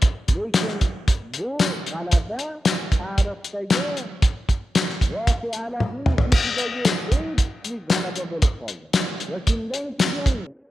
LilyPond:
\new DrumStaff \with { instrumentName = "Drums" } \drummode { \time 4/4 \tempo 4 = 114 <hh bd>8 <hh bd>8 <hh sn tamb>16 sn16 <hh bd>8 <hh bd>8 hh8 <hh sn tamb>8 hh8 | <hh bd>8 hh8 <hh sn tamb>8 <hh bd>8 <hh bd>8 hh8 <hh sn tamb>8 hh8 | <hh bd>8 <hh bd>8 <hh sn tamb>16 sn16 <hh bd>8 <hh bd>8 hh8 tommh8 toml16 tomfh16 | <cymc bd>8 hh8 <hh sn tamb>8 <hh bd>8 <hh bd>8 hh8 <hh sn tamb>8 hh8 |
<hh bd>8 hh8 <hh sn tamb>8 hh8 <hh bd>8 hh8 <hh sn tamb>8 <hh bd>8 | }